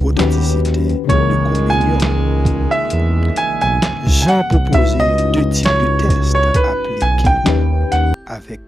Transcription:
Already playing: fm electric piano C#3 C#4 D#4 E4 F#4 B4
0.00 analog synth bass C#2
0.17 analog synth bass D#2, horn section C#3 B3 G4, fm electric piano D#3 C#4 F#4 G4, snare, closed hi-hat
0.21 fm electric piano B4
0.65 snare, closed hi-hat
0.89 closed hi-hat
1.05 horn section A#2 D#3 G#3, fm electric piano C#3 C#4, kick
1.09 analog synth bass C#2, fm electric piano E3 A#3, grand piano C#5, closed hi-hat
1.14 fm electric piano G#4
1.20 fm electric piano A#4
1.55 closed hi-hat
1.70 grand piano G#5
1.81 closed hi-hat
2.00 snare, closed hi-hat
2.45 kick, closed hi-hat
2.71 grand piano E5, closed hi-hat
2.90 analog synth bass E2, closed hi-hat
3.36 grand piano G#5, closed hi-hat
3.61 analog synth bass B1, grand piano G#5, closed hi-hat
3.82 analog synth bass C#2, snare, closed hi-hat
4.07 analog synth bass C#2, kick
4.22 grand piano G#5
4.28 grand piano F#5, snare, closed hi-hat
4.51 analog synth bass C2, kick, closed hi-hat
4.69 fm electric piano C#3 C#4 D#4, kick, closed hi-hat
4.73 analog synth bass C#2, fm electric piano E4 F#4, grand piano E5
4.78 fm electric piano B4
5.00 grand piano D#5
5.18 closed hi-hat
5.63 grand piano C#5, snare, closed hi-hat
6.09 kick, closed hi-hat
6.35 grand piano C#5
6.54 grand piano B4, kick, closed hi-hat
7.01 analog synth bass B1, grand piano G#5, closed hi-hat
7.24 grand piano G5, kick, closed hi-hat
7.44 analog synth bass D#2, fm electric piano D#3 C#4 D#4 G4, snare, closed hi-hat
7.48 fm electric piano B4
7.92 analog synth bass D#2, grand piano F#5, snare, closed hi-hat

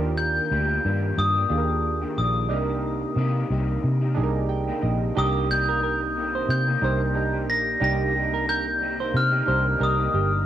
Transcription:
Already playing: fingered electric bass D#2, clean electric guitar D#3 A#3 D4 G4, synth keys D4 F4 G4 A#4
0.17 glockenspiel G6
0.50 fingered electric bass D2, clean electric guitar A#3 D4 G4
0.84 fingered electric bass G2, clean electric guitar D#3 A#3 D4 G4
1.18 fingered electric bass G2, glockenspiel D#6
1.35 clean electric guitar A#3 D4 G4
1.49 fingered electric bass D#2, synth keys D4 F4 G4 G#4
1.58 synth keys A#4
2.02 clean electric guitar D#3 A#3 D4 G4
2.18 fingered electric bass A#1, glockenspiel D#6
2.49 fingered electric bass C2, clean electric guitar C3 A#3 D#4 G4, synth keys D4 D#4 G4 A#4
3.16 clean electric guitar C3 A#3 D#4 G4, fingered electric bass C3
3.50 fingered electric bass C2, clean electric guitar C3 A#3 D#4 G4
3.84 fingered electric bass C3
4.01 clean electric guitar A#3 D#4 G4
4.14 fingered electric bass C2, synth keys D4 D#4 G4 G#4
4.23 synth keys A#4
4.49 synth keys G5
4.68 clean electric guitar C3 A#3 D#4 G4
4.82 fingered electric bass A#1, synth keys D#5
5.15 fingered electric bass C2, clean electric guitar C3 A#3 D#4 G4, synth keys D4 D#4 G4 A#4, glockenspiel D#6
5.49 clean electric guitar C3 A#3 D#4 G4, glockenspiel G6
5.69 clean electric guitar A#4
5.83 clean electric guitar A#4
6.16 clean electric guitar C3 A#3 D#4 G4
6.35 clean electric guitar C5
6.49 fingered electric bass C3, glockenspiel G6
6.67 clean electric guitar C3 A#3 D#4 G4
6.81 fingered electric bass C2, synth keys D4 D#4 G4 A#4, clean electric guitar C5
7.14 synth keys D4 D#4 G4 A#4
7.33 clean electric guitar A#3 D#4 G4
7.49 fingered electric bass A#1, glockenspiel A#6
7.80 fingered electric bass C2, clean electric guitar C3 A#3 D#4 G4, synth keys D4 D#4 G4 A#4, glockenspiel A#6
8.13 clean electric guitar C3 A#3 D#4 G4
8.34 clean electric guitar A#4
8.49 clean electric guitar A#4, glockenspiel G6
8.81 clean electric guitar C3 A#3 D#4 G4
9.00 clean electric guitar C5
9.14 fingered electric bass C3, glockenspiel F6
9.32 clean electric guitar C3 A#3 D#4 G4
9.46 fingered electric bass C2, synth keys D4 D#4 G4 A#4, clean electric guitar C5
9.78 fingered electric bass C2, synth keys D4 D#4 G4 A#4, clean electric guitar A#4
9.83 glockenspiel D#6
9.97 clean electric guitar A#3 D#4 G4
10.14 fingered electric bass G1, clean electric guitar G4

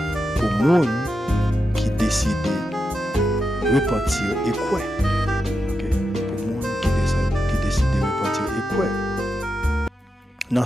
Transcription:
Already playing: upright bass D#2, nylon-string guitar D#3 A#3 D4 G4, melodica F5
0.12 melodica D5, kick, closed hi-hat, shaker
0.35 upright bass A#1, nylon-string guitar A#2, kick, cross-stick, closed hi-hat, shaker
0.40 melodica D#5
0.59 nylon-string guitar A#3 D4 G4, melodica A#4, closed hi-hat, shaker
0.82 melodica G4, cross-stick, closed hi-hat
1.05 melodica F4, kick, closed hi-hat, shaker
1.28 upright bass G#1, nylon-string guitar G#2 F3 C4 D#4, kick, closed hi-hat, shaker
1.52 closed hi-hat, shaker
1.74 nylon-string guitar F3 C4 D#4, cross-stick, closed hi-hat, shaker
1.98 melodica D5, kick, closed hi-hat, shaker
2.21 upright bass D#2, nylon-string guitar D#3, melodica C5, kick, closed hi-hat, shaker
2.44 nylon-string guitar F3 C4 D#4, melodica D#4, cross-stick, closed hi-hat, shaker
2.68 melodica G#4, closed hi-hat
2.90 melodica C5, kick, closed hi-hat, shaker
3.14 upright bass G1, nylon-string guitar G3 B3 F4 G#4, kick, cross-stick, closed hi-hat, shaker
3.18 melodica B4
3.38 melodica D#5, closed hi-hat, shaker
3.61 nylon-string guitar B3 F4 G#4, melodica G5, closed hi-hat
3.84 melodica E5, kick, closed hi-hat, shaker
4.07 upright bass D2, nylon-string guitar D3, kick, cross-stick, closed hi-hat, shaker
4.11 melodica F5
4.30 nylon-string guitar B3 F4 G#4, closed hi-hat, shaker
4.35 melodica G#4
4.53 cross-stick, closed hi-hat, shaker
4.57 melodica B4
4.76 melodica D5, kick, closed hi-hat, shaker
4.99 upright bass G1, nylon-string guitar G2 D#3 A#3 D4, kick, closed hi-hat, shaker
5.03 melodica D#5
5.22 closed hi-hat, shaker
5.27 melodica G4
5.45 nylon-string guitar D#3 A#3 D4, cross-stick, closed hi-hat, shaker
5.68 kick, closed hi-hat, shaker
5.91 upright bass G2, nylon-string guitar G2, kick, closed hi-hat, shaker
6.14 nylon-string guitar D#3 A#3 D4, cross-stick, closed hi-hat, shaker
6.37 closed hi-hat, shaker
6.61 melodica C5, kick, closed hi-hat, shaker
6.83 upright bass F1, nylon-string guitar F3 A3 D#4 G4, kick, cross-stick, closed hi-hat, shaker
7.07 closed hi-hat, shaker
7.30 nylon-string guitar A3 D#4 G4, closed hi-hat
7.35 melodica D5
7.54 kick, closed hi-hat, shaker
7.77 upright bass C2, nylon-string guitar C3, kick, cross-stick, closed hi-hat, shaker
7.81 melodica C5
8.00 nylon-string guitar A3 D#4 G4, melodica A4, closed hi-hat, shaker
8.24 melodica D#4, cross-stick, closed hi-hat, shaker
8.47 melodica G4, kick, closed hi-hat, shaker
8.70 upright bass G1, nylon-string guitar G3 A#3 F4 A4, shaker
8.94 shaker
9.17 nylon-string guitar A#3 F4, melodica C5, shaker
9.40 melodica A#4, shaker
9.63 upright bass D2, nylon-string guitar D3, shaker

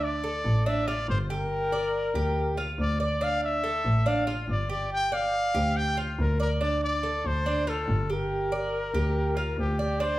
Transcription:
Already playing: double bass D2, cuban tres D4
0.03 trumpet D5
0.24 cuban tres A4
0.45 double bass A1
0.66 cuban tres D4, trumpet E5
0.87 cuban tres F4, trumpet D5
1.09 double bass G1, trumpet C5
1.30 cuban tres G4, trumpet A#4
1.72 cuban tres D5
2.15 double bass D2, cuban tres G4
2.57 cuban tres F4
2.79 double bass D2, trumpet D5
3.00 cuban tres D5, trumpet D5
3.21 cuban tres D4, trumpet F5
3.44 trumpet E5
3.64 cuban tres A4
3.85 double bass A1
4.06 cuban tres D4, trumpet F5
4.27 cuban tres F4
4.48 double bass G1, trumpet D5
4.69 cuban tres G4, trumpet D5
4.93 trumpet G5
5.12 cuban tres D5, trumpet F5
5.54 double bass D2, cuban tres G4
5.77 trumpet G5
5.97 cuban tres F4
6.19 double bass D2, trumpet A#4
6.40 trumpet A#4, cuban tres D5
6.61 cuban tres D4, trumpet D5
6.83 trumpet D5
7.03 cuban tres A4
7.25 double bass D2, trumpet C5
7.46 cuban tres D4
7.67 cuban tres F4, trumpet A4
7.88 double bass G1
8.10 cuban tres G4, trumpet A#4
8.52 cuban tres D5
8.94 double bass D2, cuban tres G4
9.37 cuban tres F4
9.58 double bass D2, trumpet G4
9.79 trumpet G4, cuban tres D5
10.00 cuban tres D4, trumpet C5

